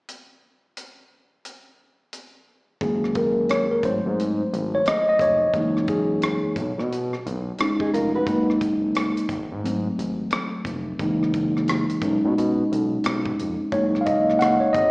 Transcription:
0.09 closed hi-hat medium
0.77 closed hi-hat medium
1.45 closed hi-hat medium
2.13 closed hi-hat medium
2.81 3.66 F#1 loud
2.81 3.80 D#3 soft
2.81 3.80 G#3 soft
2.81 3.81 A#3 medium
2.81 3.17 G#4 medium
2.81 kick loud
2.81 closed hi-hat medium
3.04 cross-stick soft
3.15 3.51 A#4 medium
3.15 kick medium
3.15 closed hi-hat medium
3.49 3.71 C#5 medium
3.49 cross-stick medium
3.49 closed hi-hat medium
3.71 3.85 A#4 medium
3.83 4.00 G#1 loud
3.83 4.32 F#3 soft
3.83 4.33 A3 soft
3.83 4.33 C4 medium
3.83 4.76 C5 medium
3.83 kick medium
3.83 closed hi-hat medium
4.06 4.43 G#2 medium
4.20 closed hi-hat medium
4.53 4.80 G#1 loud
4.53 closed hi-hat medium
4.75 4.87 C#5 medium
4.86 5.06 D#5 medium
4.86 cross-stick loud
4.86 closed hi-hat medium
5.09 5.22 D#5 medium
5.19 5.47 F1 medium
5.19 5.91 C#5 medium
5.19 kick medium
5.19 closed hi-hat medium
5.53 6.39 F#1 medium
5.53 6.53 E3 soft
5.53 6.53 G#3 soft
5.53 6.53 A#3 soft
5.53 6.53 D#4 medium
5.53 kick medium
5.53 closed hi-hat medium
5.77 cross-stick soft
5.88 6.53 G#4 medium
5.88 kick medium
5.88 closed hi-hat medium
6.22 cross-stick loud
6.22 closed hi-hat medium
6.56 6.73 B1 loud
6.56 kick medium
6.56 closed hi-hat medium
6.78 7.15 B2 medium
6.78 cross-stick soft
6.92 closed hi-hat medium
7.13 cross-stick soft
7.26 7.52 B1 loud
7.26 closed hi-hat medium
7.58 8.24 G#3 soft
7.58 8.24 C#4 soft
7.58 8.25 D#4 medium
7.58 cross-stick loud
7.58 closed hi-hat medium
7.80 7.93 D#4 medium
7.80 7.93 G#4 medium
7.80 kick medium
7.94 8.20 F1 medium
7.94 8.13 F4 medium
7.94 8.13 A#4 medium
7.94 closed hi-hat medium
8.15 8.47 F#4 medium
8.15 8.47 B4 medium
8.27 9.12 F#1 medium
8.27 9.25 G#3 soft
8.27 9.26 A#3 soft
8.27 9.26 D#4 medium
8.27 kick loud
8.27 closed hi-hat medium
8.50 cross-stick soft
8.61 kick medium
8.61 closed hi-hat medium
8.95 cross-stick loud
8.95 closed hi-hat medium
9.17 closed hi-hat medium
9.29 9.46 G#1 loud
9.29 kick medium
9.29 closed hi-hat medium
9.51 9.88 G#2 medium
9.64 10.62 F#3 medium
9.64 10.62 A3 soft
9.64 10.63 C4 medium
9.64 closed hi-hat medium
9.98 10.25 G#1 loud
9.98 closed hi-hat medium
10.31 cross-stick loud
10.31 closed hi-hat medium
10.65 10.92 F1 medium
10.65 kick medium
10.65 closed hi-hat medium
10.99 11.85 F#1 loud
10.99 11.99 E3 soft
10.99 11.98 G#3 soft
10.99 11.99 A#3 soft
10.99 11.99 D#4 medium
10.99 kick loud
10.99 closed hi-hat medium
11.23 cross-stick soft
11.34 kick medium
11.34 closed hi-hat medium
11.57 cross-stick soft
11.68 cross-stick loud
11.68 closed hi-hat medium
11.90 closed hi-hat soft
12.02 12.18 B1 medium
12.02 13.01 G#3 soft
12.02 13.01 C#4 soft
12.02 13.01 D#4 medium
12.02 kick medium
12.02 closed hi-hat medium
12.24 12.34 B2 medium
12.38 12.64 B2 medium
12.38 closed hi-hat medium
12.72 12.98 B1 medium
12.72 closed hi-hat medium
13.04 13.32 B1 medium
13.04 cross-stick loud
13.04 closed hi-hat medium
13.25 kick medium
13.39 13.56 F1 medium
13.39 closed hi-hat medium
13.72 14.57 F#1 loud
13.72 14.21 G#3 soft
13.72 14.21 A#3 soft
13.72 14.21 D#4 soft
13.72 14.02 C#5 medium
13.72 kick loud
13.72 closed hi-hat medium
13.95 cross-stick soft
14.01 14.06 F5 medium
14.06 14.41 D#5 medium
14.06 kick medium
14.06 closed hi-hat medium
14.30 cross-stick soft
14.39 14.61 F#5 medium
14.39 cross-stick medium
14.39 closed hi-hat medium
14.60 14.74 C#5 medium
14.73 14.91 G#1 loud
14.73 14.91 D#5 medium
14.73 kick loud
14.73 closed hi-hat medium

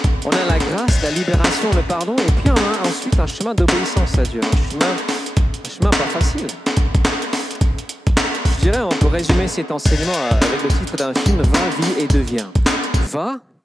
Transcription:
0.04 kick loud
0.04 closed hi-hat medium
0.22 closed hi-hat soft
0.32 snare loud
0.32 clap medium
0.32 closed hi-hat medium
0.50 kick medium
0.50 closed hi-hat medium
0.60 snare medium
0.60 closed hi-hat medium
0.78 closed hi-hat medium
0.88 kick loud
0.88 closed hi-hat medium
0.88 crash medium
1.06 closed hi-hat medium
1.16 closed hi-hat medium
1.34 kick medium
1.34 closed hi-hat soft
1.44 snare loud
1.44 clap loud
1.44 closed hi-hat medium
1.62 closed hi-hat soft
1.72 kick medium
1.72 closed hi-hat medium
1.90 closed hi-hat medium
2.01 closed hi-hat medium
2.18 snare medium
2.18 closed hi-hat medium
2.28 kick loud
2.28 closed hi-hat medium
2.46 kick loud
2.46 closed hi-hat medium
2.56 snare loud
2.56 clap medium
2.56 closed hi-hat medium
2.74 closed hi-hat medium
2.84 snare medium
2.84 open hi-hat medium
3.02 closed hi-hat medium
3.12 kick loud
3.12 closed hi-hat medium
3.30 closed hi-hat medium
3.41 closed hi-hat medium
3.58 kick loud
3.58 closed hi-hat soft
3.68 snare loud
3.68 clap loud
3.68 closed hi-hat medium
3.86 closed hi-hat medium
3.97 kick medium
3.97 closed hi-hat medium
4.14 kick medium
4.14 closed hi-hat medium
4.25 closed hi-hat medium
4.42 snare medium
4.42 closed hi-hat medium
4.52 kick loud
4.52 closed hi-hat medium
4.70 closed hi-hat medium
4.81 snare loud
4.81 clap medium
4.81 closed hi-hat medium
4.98 closed hi-hat medium
5.09 snare medium
5.09 open hi-hat medium
5.26 closed hi-hat medium
5.37 kick loud
5.37 closed hi-hat medium
5.54 closed hi-hat medium
5.65 closed hi-hat medium
5.82 kick medium
5.82 closed hi-hat soft
5.92 snare loud
5.92 clap loud
5.92 closed hi-hat medium
6.10 closed hi-hat soft
6.21 kick medium
6.21 closed hi-hat medium
6.38 closed hi-hat medium
6.49 closed hi-hat medium
6.66 snare medium
6.66 closed hi-hat medium
6.77 kick loud
6.77 closed hi-hat medium
6.95 kick loud
6.95 closed hi-hat medium
7.05 snare loud
7.05 clap medium
7.05 closed hi-hat medium
7.22 closed hi-hat medium
7.33 snare medium
7.33 open hi-hat medium
7.51 closed hi-hat medium
7.61 kick loud
7.61 closed hi-hat medium
7.78 closed hi-hat medium
7.89 closed hi-hat medium
8.07 kick loud
8.07 closed hi-hat soft
8.17 snare loud
8.17 clap loud
8.17 closed hi-hat medium
8.35 closed hi-hat soft
8.45 kick medium
8.45 open hi-hat medium
8.63 kick medium
8.63 closed hi-hat medium
8.73 closed hi-hat medium
8.91 snare medium
8.91 closed hi-hat medium
9.01 kick loud
9.01 closed hi-hat medium
9.19 closed hi-hat medium
9.29 kick loud
9.29 snare medium
9.85 kick loud
9.85 closed hi-hat medium
9.85 crash medium
9.85 tambourine medium
10.03 closed hi-hat medium
10.14 closed hi-hat medium
10.31 kick loud
10.31 closed hi-hat soft
10.42 snare loud
10.42 clap medium
10.42 closed hi-hat medium
10.42 tambourine loud
10.59 closed hi-hat soft
10.70 kick medium
10.70 closed hi-hat medium
10.70 tambourine medium
10.87 closed hi-hat medium
10.98 closed hi-hat medium
10.98 tambourine medium
11.15 snare medium
11.15 closed hi-hat medium
11.26 kick loud
11.26 closed hi-hat medium
11.26 tambourine medium
11.44 kick loud
11.44 closed hi-hat medium
11.54 snare loud
11.54 clap medium
11.54 closed hi-hat medium
11.54 tambourine loud
11.72 closed hi-hat medium
11.82 snare medium
11.82 open hi-hat medium
11.82 tambourine medium
12.00 closed hi-hat medium
12.10 kick loud
12.10 closed hi-hat medium
12.10 tambourine medium
12.28 closed hi-hat medium
12.38 closed hi-hat medium
12.55 kick loud
12.55 closed hi-hat soft
12.66 snare loud
12.66 clap loud
12.66 closed hi-hat medium
12.66 tambourine medium
12.84 closed hi-hat medium
12.94 kick medium
12.94 closed hi-hat medium
12.94 tambourine medium

